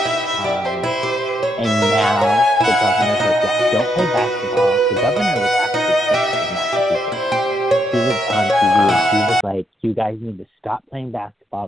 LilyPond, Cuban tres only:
\new Staff \with { instrumentName = "Cuban tres" } { \time 4/4 \key c \lydian \tempo 4 = 153 e'4 g'4 e'8 g'4 cis''8~ | cis''8 ais'8 e''8 cis''4 e'4 fis'8 | dis'4 fis'4 dis'8 fis'4 b'8~ | b'8 fis'8 dis''8 b'4 dis'4 g'8 |
e'4 g'4 e'8 g'4 cis''8~ | cis''8 ais'8 e''8 cis''4 e'4 fis'8 | }